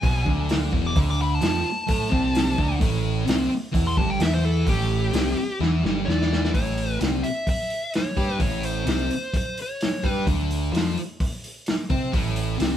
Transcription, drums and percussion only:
0.03 kick, open hi-hat
0.26 kick
0.49 snare, open hi-hat
0.73 kick
0.96 kick, open hi-hat
1.41 snare, open hi-hat
1.88 kick, open hi-hat
2.12 kick
2.35 snare, open hi-hat
2.58 kick
2.81 kick, open hi-hat
3.27 snare, open hi-hat
3.74 kick, open hi-hat
3.97 kick
4.20 snare, open hi-hat
4.67 kick, open hi-hat
5.13 snare, open hi-hat
5.62 snare
5.85 snare
6.09 snare
6.21 snare
6.33 snare
6.45 snare
6.54 kick, open hi-hat
6.78 open hi-hat
7.01 snare, open hi-hat
7.24 open hi-hat
7.47 kick, open hi-hat
7.70 open hi-hat
7.94 snare, open hi-hat
8.17 kick, open hi-hat
8.40 kick, open hi-hat
8.63 open hi-hat
8.87 snare, open hi-hat
9.10 open hi-hat
9.34 kick, open hi-hat
9.57 open hi-hat
9.81 snare, open hi-hat
10.04 kick, open hi-hat
10.27 kick, open hi-hat
10.51 open hi-hat
10.75 snare, open hi-hat
10.97 open hi-hat
11.20 kick, open hi-hat
11.44 open hi-hat
11.66 snare, open hi-hat
11.90 kick, open hi-hat
12.13 kick, open hi-hat
12.36 open hi-hat
12.60 snare, open hi-hat

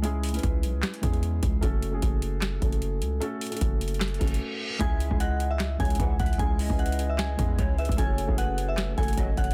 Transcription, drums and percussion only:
0.04 closed hi-hat
0.24 closed hi-hat, open hi-hat
0.29 closed hi-hat
0.34 closed hi-hat
0.39 closed hi-hat
0.43 kick, closed hi-hat
0.63 closed hi-hat
0.83 snare, clap, closed hi-hat
0.94 closed hi-hat
1.03 kick, closed hi-hat
1.13 closed hi-hat
1.23 closed hi-hat
1.43 kick, closed hi-hat
1.63 kick, closed hi-hat
1.82 closed hi-hat
2.02 kick, closed hi-hat
2.22 closed hi-hat
2.42 snare, clap, closed hi-hat
2.62 kick, closed hi-hat
2.72 closed hi-hat
2.82 closed hi-hat
3.02 closed hi-hat
3.22 closed hi-hat
3.41 closed hi-hat, open hi-hat
3.47 closed hi-hat
3.52 closed hi-hat
3.57 closed hi-hat
3.61 kick, closed hi-hat
3.81 closed hi-hat
3.88 closed hi-hat
3.94 closed hi-hat
4.00 snare, clap, closed hi-hat
4.08 closed hi-hat
4.14 closed hi-hat
4.21 kick, closed hi-hat
4.28 closed hi-hat
4.34 closed hi-hat
4.80 kick, closed hi-hat
5.00 closed hi-hat
5.11 kick
5.20 closed hi-hat
5.40 closed hi-hat
5.59 snare, clap, closed hi-hat
5.80 kick, closed hi-hat
5.85 closed hi-hat
5.90 closed hi-hat
5.95 closed hi-hat
6.00 kick, closed hi-hat
6.20 kick, closed hi-hat
6.26 closed hi-hat
6.33 closed hi-hat
6.39 kick, closed hi-hat
6.59 open hi-hat
6.70 kick
6.79 closed hi-hat
6.86 closed hi-hat
6.92 closed hi-hat
6.99 closed hi-hat
7.18 snare, clap, closed hi-hat
7.39 kick, closed hi-hat
7.59 kick, closed hi-hat
7.78 closed hi-hat
7.85 kick, closed hi-hat
7.92 closed hi-hat
7.98 kick, closed hi-hat
8.18 closed hi-hat
8.29 kick
8.38 closed hi-hat
8.58 closed hi-hat
8.77 snare, clap, closed hi-hat
8.98 kick, closed hi-hat
9.03 closed hi-hat
9.08 closed hi-hat
9.13 closed hi-hat
9.17 kick, closed hi-hat
9.37 kick, closed hi-hat
9.44 closed hi-hat

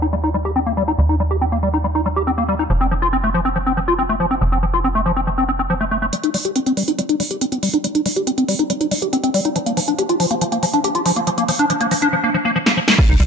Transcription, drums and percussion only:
6.13 closed hi-hat
6.24 closed hi-hat
6.34 open hi-hat
6.45 closed hi-hat
6.56 closed hi-hat
6.66 closed hi-hat
6.77 open hi-hat
6.88 closed hi-hat
6.99 closed hi-hat
7.09 closed hi-hat
7.20 open hi-hat
7.31 closed hi-hat
7.41 closed hi-hat
7.52 closed hi-hat
7.63 open hi-hat
7.74 closed hi-hat
7.84 closed hi-hat
7.95 closed hi-hat
8.06 open hi-hat
8.16 closed hi-hat
8.27 closed hi-hat
8.38 closed hi-hat
8.49 open hi-hat
8.59 closed hi-hat
8.70 closed hi-hat
8.81 closed hi-hat
8.91 open hi-hat
9.02 closed hi-hat
9.13 closed hi-hat
9.24 closed hi-hat
9.34 open hi-hat
9.45 closed hi-hat
9.56 closed hi-hat
9.66 closed hi-hat
9.77 open hi-hat
9.88 closed hi-hat
9.99 closed hi-hat
10.09 closed hi-hat
10.20 open hi-hat
10.31 closed hi-hat
10.41 closed hi-hat
10.52 closed hi-hat
10.63 open hi-hat
10.74 closed hi-hat
10.84 closed hi-hat
10.95 closed hi-hat
11.06 open hi-hat
11.16 closed hi-hat
11.27 closed hi-hat
11.38 closed hi-hat
11.48 open hi-hat
11.59 closed hi-hat
11.70 closed hi-hat
11.81 closed hi-hat
11.91 open hi-hat
12.02 closed hi-hat
12.66 snare
12.88 snare
12.98 kick, closed hi-hat, crash
13.09 closed hi-hat
13.20 open hi-hat

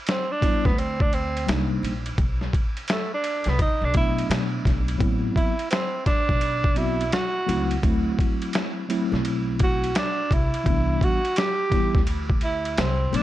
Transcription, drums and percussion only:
0.07 snare, hi-hat pedal, ride
0.42 kick, snare, ride
0.65 kick, snare
0.78 ride
1.00 kick
1.13 ride
1.37 ride
1.49 snare, hi-hat pedal, ride
1.84 ride
2.06 ride
2.18 kick, ride
2.41 snare
2.53 kick, ride
2.77 ride
2.88 snare, hi-hat pedal, ride
3.24 ride
3.44 snare, ride
3.59 kick, ride
3.94 kick, ride
4.18 ride
4.31 snare, hi-hat pedal, ride
4.65 kick, snare, ride
4.88 ride
5.00 kick, ride
5.36 kick, ride
5.59 ride
5.71 snare, hi-hat pedal, ride
6.06 kick, snare, ride
6.29 kick, snare
6.41 ride
6.64 kick
6.76 ride
7.01 ride
7.12 snare, hi-hat pedal, ride
7.49 ride
7.71 ride
7.83 kick, ride
8.19 kick, ride
8.42 ride
8.53 snare, hi-hat pedal, ride
8.90 ride
9.14 snare
9.25 ride
9.59 kick, ride
9.84 ride
9.95 snare, hi-hat pedal, ride
10.31 kick, ride
10.54 ride
10.66 kick, ride
11.01 kick, ride
11.25 ride
11.36 snare, hi-hat pedal, ride
11.72 kick, snare, ride
11.95 kick, snare
12.07 ride
12.30 kick
12.41 ride
12.65 ride
12.78 snare, hi-hat pedal, ride
13.14 ride

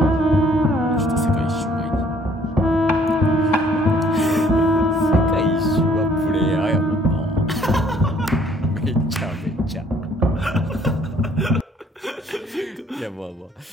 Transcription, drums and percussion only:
0.01 taiko, taiko low-mid, taiko mid, taiko high
0.33 taiko low-mid, taiko mid, taiko high
0.53 taiko high
0.64 taiko low-mid, taiko mid, taiko high
0.97 taiko low-mid, taiko mid, taiko high
1.16 taiko low-mid, taiko mid, taiko high
1.29 taiko low-mid, taiko mid, taiko high
1.61 taiko high
1.80 taiko high
1.93 taiko, taiko high
2.25 taiko, taiko high
2.44 taiko high
2.57 taiko, taiko low-mid, taiko mid, taiko high
2.89 taiko rim, taiko high
3.09 taiko high
3.21 taiko low-mid, taiko mid, taiko high
3.54 taiko rim, taiko high
3.73 taiko high
3.86 taiko low-mid, taiko mid, taiko high
4.17 taiko high
4.37 taiko high
4.49 taiko, taiko low-mid, taiko mid, taiko high
4.80 taiko, taiko high
5.01 taiko high
5.12 taiko, taiko low-mid, taiko mid, taiko high
5.45 taiko low-mid, taiko mid, taiko high
5.65 taiko low-mid, taiko mid, taiko high
5.77 taiko low-mid, taiko mid, taiko high
6.29 taiko high
6.41 taiko low-mid, taiko mid, taiko high
6.73 taiko low-mid, taiko mid, taiko high
6.92 taiko high
7.05 taiko, taiko low-mid, taiko mid, taiko high
7.37 taiko, taiko low-mid, taiko mid, taiko high
7.56 taiko high
7.68 taiko, taiko low-mid, taiko mid, taiko high
8.00 taiko low-mid, taiko mid, taiko high
8.19 taiko high
8.32 taiko low-mid, taiko mid, taiko high
8.64 taiko low-mid, taiko mid, taiko high
8.83 taiko low-mid, taiko mid, taiko high
8.96 taiko low-mid, taiko mid, taiko high
9.47 taiko high
9.59 taiko, taiko high
9.91 taiko, taiko high
10.11 taiko high
10.22 taiko, taiko low-mid, taiko mid, taiko high
10.54 taiko low-mid, taiko mid, taiko high
10.75 taiko high
10.86 taiko low-mid, taiko mid, taiko high
11.18 taiko low-mid, taiko mid, taiko high
11.37 taiko low-mid, taiko mid, taiko high
11.50 taiko low-mid, taiko mid, taiko high

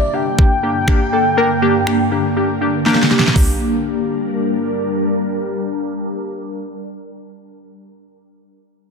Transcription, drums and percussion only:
0.39 kick
0.88 finger snap, kick
1.87 finger snap
2.86 snare
2.94 snare
3.03 snare
3.11 snare
3.19 snare
3.28 snare
3.36 kick, floor tom, open hi-hat

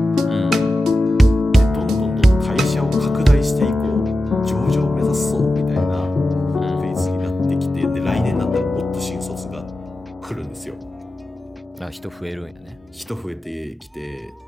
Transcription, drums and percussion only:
0.18 closed hi-hat
0.52 cross-stick, closed hi-hat
0.86 closed hi-hat
1.20 kick, closed hi-hat
1.54 kick, closed hi-hat
1.89 closed hi-hat
2.23 kick, closed hi-hat
2.58 cross-stick, closed hi-hat
2.92 closed hi-hat
3.26 kick, closed hi-hat

